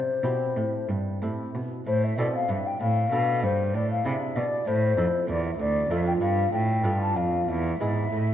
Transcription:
0.00 0.20 C3 soft
0.00 0.21 C3 medium
0.00 0.88 C5 medium
0.23 0.53 B2 soft
0.23 0.54 B2 soft
0.23 1.18 C4 soft
0.23 1.18 E4 soft
0.23 1.19 G4 soft
0.56 0.87 A2 soft
0.56 0.86 A2 soft
0.89 1.20 G2 medium
0.89 1.19 G2 soft
1.22 1.52 A2 soft
1.22 1.83 C4 soft
1.22 1.83 E4 soft
1.22 1.83 G4 soft
1.55 1.84 B2 soft
1.86 2.15 A2 soft
1.86 2.16 A2 medium
1.86 2.05 C5 medium
2.04 2.17 E5 medium
2.18 2.46 B2 medium
2.18 2.26 B2 medium
2.18 2.76 C4 soft
2.18 2.77 E4 soft
2.18 2.77 A4 soft
2.18 2.33 D5 medium
2.34 2.51 F5 medium
2.49 2.57 G2 soft
2.49 2.77 G2 soft
2.49 2.68 E5 medium
2.66 2.81 G5 medium
2.80 3.11 A2 medium
2.80 3.09 A2 soft
2.80 3.42 F5 medium
3.11 3.45 B2 medium
3.11 3.40 B2 soft
3.11 3.70 D4 soft
3.11 3.70 A4 soft
3.43 3.71 G2 soft
3.43 3.76 G2 medium
3.43 3.75 C5 medium
3.74 4.05 A2 medium
3.74 4.02 A2 soft
3.74 3.89 D5 medium
3.90 4.07 F5 medium
4.05 4.33 C3 medium
4.05 4.13 C3 medium
4.05 4.63 D4 soft
4.05 4.63 E4 soft
4.05 4.63 G#4 soft
4.05 4.37 E5 medium
4.36 4.44 B2 medium
4.36 4.64 B2 soft
4.36 4.68 D5 medium
4.66 4.96 A2 medium
4.66 4.94 A2 medium
4.66 5.28 C5 medium
4.97 5.05 F2 medium
4.97 5.25 F2 soft
4.97 5.55 E4 soft
4.97 5.55 A4 soft
5.28 5.58 E2 medium
5.28 5.56 E2 soft
5.28 5.43 D5 medium
5.45 5.51 E5 medium
5.59 5.89 D2 medium
5.59 5.87 D2 soft
5.59 5.92 D5 medium
5.90 6.20 F2 medium
5.90 6.18 F2 soft
5.90 6.80 D4 soft
5.90 6.80 F4 soft
5.90 6.80 A4 soft
5.90 6.05 E5 medium
6.07 6.13 G5 medium
6.20 6.51 G2 medium
6.20 6.49 G2 soft
6.20 6.52 F5 medium
6.52 6.85 A2 medium
6.52 6.81 A2 soft
6.52 6.99 G5 medium
6.84 7.12 G2 soft
6.84 7.17 G2 medium
6.84 7.44 D4 soft
6.84 7.44 F4 soft
6.84 7.44 A4 soft
7.01 7.17 A5 medium
7.15 7.47 F2 soft
7.15 7.45 F2 soft
7.15 7.50 F5 medium
7.48 7.79 E2 medium
7.48 7.77 E2 soft
7.48 8.33 E5 medium
7.80 8.09 G#2 soft
7.80 8.12 G#2 medium
7.80 8.09 B3 soft
7.80 8.33 E4 soft
7.80 8.33 G#4 soft
8.12 8.33 A2 soft

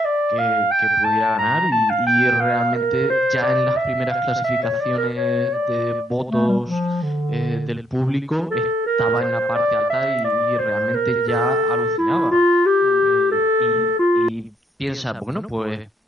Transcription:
0.05 0.40 D5 medium
0.38 0.73 F5 medium
0.71 1.06 G5 medium
1.04 1.38 A5 medium
1.38 1.71 A#5 medium
1.72 1.91 A5 medium
1.90 2.06 F5 medium
2.07 2.42 G5 medium
2.40 2.76 F5 medium
2.74 3.09 A#4 medium
3.10 3.42 C5 medium
3.42 3.78 D5 medium
3.77 4.12 E5 medium
4.10 4.44 F5 medium
4.44 4.62 E5 medium
4.63 4.82 C#5 medium
4.81 4.97 D5 medium
4.98 5.06 A#4 medium
5.16 5.55 C#5 medium
5.53 6.03 D5 medium
6.29 6.46 A3 medium
6.48 6.56 G3 soft
6.66 7.04 F3 medium
7.03 7.76 D3 medium
8.51 8.84 A4 medium
8.86 9.22 A#4 medium
9.20 9.54 C5 medium
9.55 9.89 D5 medium
9.90 10.23 E5 medium
10.25 10.60 D5 medium
10.59 10.96 C5 medium
10.94 11.28 A#4 medium
11.28 11.96 A4 medium
11.98 12.31 E4 medium
12.31 12.67 F4 medium
12.66 13.31 G4 medium
13.32 13.98 A4 medium
13.99 14.29 F4 medium

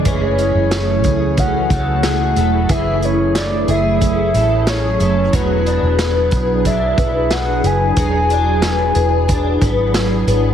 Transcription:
0.00 0.71 G#3 medium
0.00 0.38 C#4 medium
0.05 0.52 F#1 medium
0.05 2.69 E3 medium
0.05 10.54 F#3 medium
0.05 5.29 A3 medium
0.05 10.54 E4 medium
0.05 1.04 G#4 medium
0.05 2.67 G#4 medium
0.05 1.41 C#5 medium
0.05 kick medium
0.05 closed hi-hat medium
0.38 1.36 C#4 soft
0.38 closed hi-hat soft
0.55 1.04 F#1 medium
0.71 1.69 A3 soft
0.71 snare medium
0.71 closed hi-hat medium
1.04 1.67 C#2 medium
1.04 2.03 G#4 soft
1.04 kick medium
1.04 closed hi-hat soft
1.37 3.02 C#4 soft
1.37 2.72 F#5 medium
1.37 kick medium
1.37 closed hi-hat medium
1.70 2.33 C#2 medium
1.70 2.35 A3 medium
1.70 kick medium
1.70 closed hi-hat soft
2.03 2.69 G#4 medium
2.03 snare medium
2.03 closed hi-hat medium
2.36 2.68 E1 medium
2.36 3.34 A3 soft
2.36 closed hi-hat soft
2.69 3.64 F#1 medium
2.69 5.32 E3 medium
2.69 3.68 G#4 medium
2.69 5.31 G#4 medium
2.69 3.06 E5 loud
2.69 kick medium
2.69 closed hi-hat medium
3.02 3.37 C#5 medium
3.02 closed hi-hat soft
3.35 4.33 A3 medium
3.35 3.72 D5 medium
3.35 snare medium
3.35 closed hi-hat medium
3.68 4.31 F#1 medium
3.68 4.67 G#4 medium
3.68 4.68 E5 medium
3.68 closed hi-hat soft
4.01 5.39 C#4 soft
4.01 kick medium
4.01 closed hi-hat medium
4.34 4.97 A1 medium
4.34 4.99 A3 medium
4.34 closed hi-hat soft
4.67 5.33 G#4 medium
4.67 4.99 C#5 loud
4.67 snare medium
4.67 closed hi-hat medium
5.00 5.31 F#1 medium
5.00 5.40 A3 soft
5.00 5.36 C#5 medium
5.00 closed hi-hat soft
5.33 5.80 E1 medium
5.33 7.96 F#3 medium
5.33 10.54 D4 medium
5.33 10.54 G#4 medium
5.33 6.31 G#4 medium
5.33 6.68 B4 loud
5.33 kick medium
5.33 closed hi-hat medium
5.66 6.64 D4 medium
5.66 closed hi-hat soft
5.82 6.29 E1 medium
5.99 6.97 B3 soft
5.99 snare medium
5.99 closed hi-hat medium
6.31 6.95 B1 medium
6.31 7.30 G#4 medium
6.31 kick medium
6.31 closed hi-hat soft
6.65 8.29 D4 medium
6.65 7.34 E5 medium
6.65 kick medium
6.65 closed hi-hat medium
6.98 7.60 B1 medium
6.98 7.64 B3 medium
6.98 kick medium
6.98 closed hi-hat soft
7.31 7.96 G#4 medium
7.31 7.68 F#5 loud
7.31 snare medium
7.31 closed hi-hat medium
7.64 7.95 F#1 medium
7.64 8.63 B3 soft
7.64 9.96 G#5 loud
7.64 closed hi-hat soft
7.96 8.92 E1 medium
7.96 10.54 F#3 medium
7.96 8.94 G#4 medium
7.96 kick medium
7.96 closed hi-hat medium
8.30 9.27 D4 medium
8.30 closed hi-hat soft
8.62 9.61 B3 soft
8.62 snare medium
8.62 closed hi-hat medium
8.95 9.58 E1 medium
8.95 9.93 G#4 medium
8.95 closed hi-hat soft
9.28 10.54 D4 soft
9.28 kick medium
9.28 closed hi-hat medium
9.61 10.24 G#1 medium
9.61 10.27 B3 medium
9.61 kick medium
9.61 closed hi-hat soft
9.94 10.54 G#4 medium
9.94 snare medium
9.94 closed hi-hat medium
10.27 10.54 G#1 medium
10.27 10.54 B3 soft
10.27 closed hi-hat soft

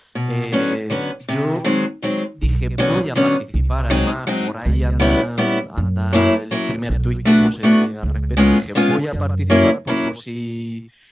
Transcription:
0.15 0.44 B2 soft
0.52 0.72 D3 soft
0.52 0.72 F#3 soft
0.52 0.73 B3 soft
0.52 0.73 C#4 medium
0.90 1.09 D3 soft
0.90 1.10 F#3 soft
0.90 1.10 B3 soft
0.90 1.10 C#4 soft
1.28 1.56 C3 medium
1.64 1.84 D#3 medium
1.64 1.84 F#3 medium
1.64 1.84 G#3 soft
1.64 1.84 C4 medium
2.02 2.22 D#3 soft
2.02 2.22 F#3 soft
2.02 2.23 G#3 soft
2.02 2.23 C4 soft
2.42 2.91 B1 medium
2.78 2.98 D3 medium
2.78 2.98 F#3 medium
2.78 2.98 B3 medium
2.78 2.98 C#4 medium
3.15 3.35 D3 soft
3.15 3.35 F#3 soft
3.15 3.35 B3 soft
3.15 3.36 C#4 medium
3.54 4.02 C2 medium
3.90 4.09 F#3 medium
3.90 4.10 G#3 medium
3.90 4.10 C4 medium
3.90 4.10 D#4 medium
4.27 4.46 F#3 medium
4.27 4.46 G#3 medium
4.27 4.46 C4 soft
4.27 4.47 D#4 medium
4.65 5.13 C#2 medium
5.00 5.19 G3 medium
5.00 5.20 B3 medium
5.00 5.20 C#4 medium
5.00 5.20 E4 medium
5.38 5.57 G3 medium
5.38 5.57 B3 soft
5.38 5.58 C#4 medium
5.38 5.58 E4 medium
5.77 6.26 F#2 medium
6.13 6.32 F#3 medium
6.13 6.33 A#3 medium
6.13 6.33 C#4 medium
6.13 6.33 E4 medium
6.51 6.70 F#3 soft
6.51 6.70 A#3 soft
6.51 6.71 C#4 medium
6.51 6.71 E4 soft
6.89 7.38 B1 medium
7.25 7.45 A3 medium
7.25 7.45 B3 soft
7.25 7.46 D4 medium
7.25 7.46 F#4 medium
7.63 7.83 A3 medium
7.63 7.83 B3 soft
7.63 7.83 D4 medium
7.63 7.83 F#4 medium
8.03 8.51 C#2 medium
8.37 8.56 G#3 medium
8.37 8.57 B3 medium
8.37 8.57 C#4 medium
8.37 8.57 F4 medium
8.75 8.94 G#3 medium
8.75 8.94 B3 medium
8.75 8.95 C#4 medium
8.75 8.95 F4 medium
9.13 9.62 F#2 medium
9.50 9.69 F#3 medium
9.50 9.69 A#3 medium
9.50 9.69 C#4 medium
9.50 9.70 E4 medium
9.87 10.06 F#3 soft
9.87 10.07 A#3 soft
9.87 10.07 C#4 medium
9.87 10.07 E4 medium

